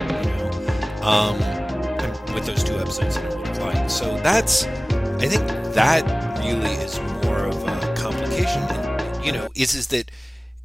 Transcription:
Already playing: E1 G#3 C4 D#4 F4 G#4 C5 D#5
0.08 snare, shaker
0.20 F1 G#3 C4 D#4 F4 C5, kick, closed hi-hat, shaker
0.25 D#4 G#4 C5
0.38 shaker
0.52 closed hi-hat, shaker
0.66 G1 D#4 G#4 C5, kick, cross-stick, shaker
0.81 G#1, cross-stick, closed hi-hat, shaker
0.96 shaker
1.10 A#1 F3 C4 D#4 G#4 C5, cross-stick, closed hi-hat, shaker
1.25 shaker
1.39 G#1 F3 C4 D#4 G#4 C5 F5, kick, closed hi-hat, shaker
1.54 shaker
1.69 C2 D#5, closed hi-hat, shaker
1.82 G#4 C5, shaker
1.87 D#4
1.99 C5, cross-stick, closed hi-hat, shaker
2.14 shaker
2.27 E1 C4 D#4 G#4 C5, closed hi-hat, shaker
2.42 shaker
2.55 F1 G#3 C4 D#4 F4 G#4 C5, kick, closed hi-hat, shaker
2.59 C5
2.71 shaker
2.86 closed hi-hat, shaker
2.99 G1 D#4 G#4 C5, kick, cross-stick, shaker
3.14 G#1, cross-stick, closed hi-hat, shaker
3.30 shaker
3.43 A#1 F3 C4 D#4 G#4 C5, closed hi-hat, shaker
3.59 shaker
3.72 C2 F3 C4 D#4 G#4 C5 F5, kick, closed hi-hat, shaker
3.88 shaker
4.02 G#1 D#5, closed hi-hat, shaker
4.15 D#4 G#4 C5, shaker
4.32 A#1 C5, cross-stick, closed hi-hat, shaker
4.47 shaker
4.60 F#1 C4 D#4 G#4 C5, closed hi-hat, shaker
4.75 shaker
4.88 G1 A#3 F4 G4 C#5, kick, closed hi-hat, shaker
4.93 C#5
5.05 shaker
5.19 closed hi-hat, shaker
5.33 G#1 F4 G4 C#5, kick, cross-stick, shaker
5.48 A#1, cross-stick, closed hi-hat, shaker
5.64 shaker
5.77 C2 G3 A#3 F4 G4 C#5, cross-stick, closed hi-hat, shaker
5.93 shaker
6.06 A#1 G3 A#3 F4 G4 C#5 F5, kick, closed hi-hat, shaker
6.21 shaker
6.35 C#2 D#5, closed hi-hat, shaker
6.49 G4 C#5, shaker
6.53 F4
6.65 C#5, cross-stick, closed hi-hat, shaker
6.80 shaker
6.92 F#1 A#3 F4 G4 C#5, closed hi-hat, shaker
7.08 shaker
7.21 G1 A#3 F4 G4 C#5, kick, closed hi-hat, shaker
7.26 C#5
7.38 shaker
7.52 closed hi-hat, shaker
7.65 G#1 F4 G4 C#5, cross-stick, shaker
7.82 A#1, cross-stick, closed hi-hat, shaker
7.96 shaker
8.10 C2 G3 A#3 F4 G4 C#5, closed hi-hat, shaker
8.25 shaker
8.39 G3 A#3 F4 G4 C#5 F5, kick, closed hi-hat, shaker
8.54 C#2, shaker
8.69 A#1 D#5, cross-stick, closed hi-hat, shaker
8.83 C2 F4 G4 C#5, shaker
8.98 A#1 C#5, cross-stick, closed hi-hat, shaker
9.14 shaker
9.26 E1 A#3 F4 G4 C#5, closed hi-hat, shaker
9.41 shaker

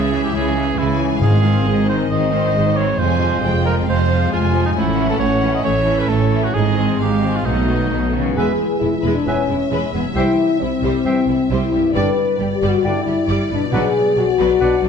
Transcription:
Already playing: C#2 C#3 E3 G#3 C#4 E4 G#4 C#5 E5
0.11 E3 C#4 G#4 C#5
0.24 G4
0.33 C#2 C#3 G#3 C#4 E4 G#4
0.55 E3 G#3 C#4 G#4
0.77 C#2 C#3 G#3 E4 G#5
0.99 E3 C#4 G#4 C#5
1.21 G#1 G#2 D#3 G#3 C4 D#4 G#4 F5
1.43 D#3 G#3 C4 D#4
1.65 G#1 G#2 G#3 C4 D#4 D#5
1.87 D#3 C4 D#4 C5
2.09 G#1 G#2 D#3 G#3 C4 D#4 C5 D#5
2.31 D#3 G#3 C4 D#4
2.54 G#1 G#2 G#3 C4 D#4
2.75 D#3 C4 D#4 C5 C#5
2.97 F1 F2 G#3 C4 F4 C5 G#5
3.19 F3 G#3 C4 F4
3.42 F1 F2 G#3 C4 F4 G5
3.64 F3 C4 F4 A#4 C5
3.86 F1 F2 C3 G#3 C4 F4 C5 F5
4.08 F3 G#3 C4 F4
4.30 F1 F2 G#3 C4 F4 G#5
4.53 F3 C4 F4 C5
4.66 D#4
4.76 A1 A2 A3 C#4 E4 F#5
4.97 E3 A3 C#4 E4
5.10 A4
5.19 A1 A2 A3 C#4 C#5
5.42 E3 A3 C#4 E4
5.54 D#5
5.64 A1 A2 E3 A3 C#4 C#5 E5
5.86 E3 A3 C#4 E4
5.99 B4
6.09 A1 A2 A3 C#4 A4 C#5
6.30 E3 A3 C#4 E4 C#5
6.44 F#4
6.52 G#1 G#2 G#3 C4 D#4 G#4 D#5
6.76 D#3 C4 G#4
6.98 G#1 G#2 G#3 D#4 G4 F5
7.21 D#3 C4 G#4 C5
7.36 F4
7.44 B1 B2 F#3 A3 B3 D#4 D#5
7.68 D#3 F#3 A3 B3 F#4
7.91 B1 B2 F#3 A3 B3 D#4
8.13 C#3 D#3 F#3 B3 F#4 B4
8.19 E3
8.23 G#3
8.28 B3
8.32 E3 B3 G#4 B4
8.36 E1 E2 G#3 B4 E5 G#5
8.80 E1 E2 G#3 E4
8.99 E4 B4
9.05 E1 E2 G#3
9.13 D4
9.26 E1 E2 E3 G#3 B3 C#4 G#4 B4 E5 G#5
9.49 E1 E2 G#3 E4
9.71 E1 E2 G#3 B4
9.93 E1 E2 G#3 B3 G#4
9.99 C3
10.03 G3
10.08 E4
10.12 C2 G3 E4 C5 E5 G5
10.17 E3 C4
10.60 C2 G3 C4 E4
10.82 C2 G3 C5
11.05 C2 E3 G3 C4 G4 C5 E5 G5
11.28 C2 G3 E4
11.50 C2 G3 E4 C5
11.72 C2 G3 G4
11.77 G2
11.81 B3
11.86 G4
11.91 D5
11.95 G1 G2 D3 G3 D4 B4 D5 G5
12.38 G1 G2 G3 G4
12.55 G4
12.62 G1 G2 G3 D5
12.69 F#4
12.83 G1 G2 D3 G3 D4 E4 B4 D5 G5
13.06 G1 G2 G3 G4
13.27 G1 G2 G3 D5
13.50 G1 G2 G3 D4 B4
13.54 B2
13.59 B3
13.63 F#4
13.68 B2 D5
13.72 B1 B2 F#3 D4 G#4 B4 D5 F#5
14.16 B1 B2 F#3 D4 F#4
14.38 B1 B2 F#3 B4
14.60 B1 B2 F#3 D4 F#4 B4 D5 F#5
14.82 B1 B2 F#3 D4

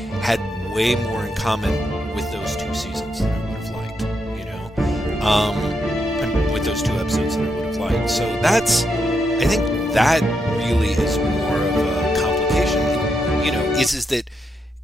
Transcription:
0.09 G1 G2 A#3 A4 A#4 D5 A5
0.35 G1 G2 A4 A#4
0.61 G1 G2 A#4
0.86 G1 G2 A#4 D5
1.12 G1 G2 A4 A#4
1.37 G1 G2 A#4
1.63 D2 D3 A3 F4 A4 D5 F5, taiko
1.89 D2 F4 A4
2.15 D2 A4
2.40 D2 A4 D5
2.67 D2 F4 A4
2.93 D2 A4
3.19 A1 A2 C#4 E4 A4 C#5 E5, taiko
3.46 A1 A2 E4 A4
3.73 A1 A2 A4
3.99 A1 A2 A4 C#5, taiko
4.26 A1 A2 E4 A4
4.52 A1 A2 A4
4.78 D2 D3 F3 D4 F4 A4 D5 F5, taiko, impact
5.04 D2 D3 G4
5.29 D2 D3 A4
5.55 D2 D3 A4
5.81 D2 D3 E4 G4 E5
6.33 D2 D3 F3 D4 A4 D5, taiko
6.59 D2 D3 G4
6.85 D2 D3 A3 A4, taiko mid
7.11 D2 D3 A4
7.37 D2 D3 G4
7.89 A#1 A#2 F3 D4 F4 A#4 D5 F5, taiko
8.16 A#1 A#2 A4
8.42 A#1 A#2 A#4, taiko mid
8.67 A#1 A#2 A#4
8.92 A#1 A#2 E4 A4 E5
9.44 A#1 A#2 F3 D4 A#4 D5, taiko
9.70 A#1 A#2 A4
9.95 A#1 A#2 A#3 A#4, taiko mid
10.21 A#1 A#2 A#4, taiko high
10.46 A#1 A#2 A4, taiko mid
10.73 taiko low
10.97 D2 D3 F#3 D4 F#4 A4 D5 F#5, taiko
11.23 D2 D3 G4
11.48 D2 D3 A4, taiko mid
11.74 D2 D3 A4
11.99 D2 D3 G4 A4 A5
12.50 D2 D3 D4 A4 D5, taiko
12.76 D2 D3 G4
13.01 D2 D3 A4, taiko mid
13.27 D2 D3 A4
13.52 D2 D3 F#4 G4 F#5

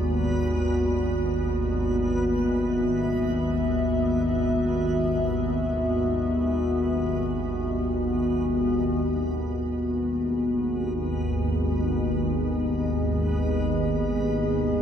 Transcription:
Already playing: G#1 D#2 B3 F#4 B4 D5
2.34 E5
9.03 G#1 D#2 B4
10.85 G#4
12.24 D#5

